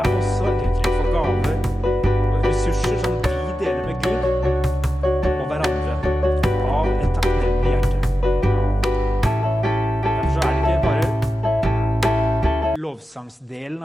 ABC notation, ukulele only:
X:1
M:4/4
L:1/16
Q:1/4=75
K:Glyd
V:1 name="Ukulele"
[DFGB]2 [DFGB]2 [DFGB] [DFB] [DFGB]3 [DFB] [DFGB]2 [DFGB]2 [DFGB] [DFB] | [DFAc]2 [DFAc]2 [DFAc] [DFc] [DFAc]3 [DFc] [DFAc]2 [DFAc]2 [DFAc] [DFc] | [DFGB]2 [DFGB]2 [DFGB] [DFB] [DFGB]3 [DFB] [DFGB]2 [DFGB]2 [CEGA] [CEA] | [CEGA]2 [CEGA]2 [CEGA] [CEA] [CEGA]3 [CEA] [CEGA]2 [CEGA]2 [CEGA] [CEA] |]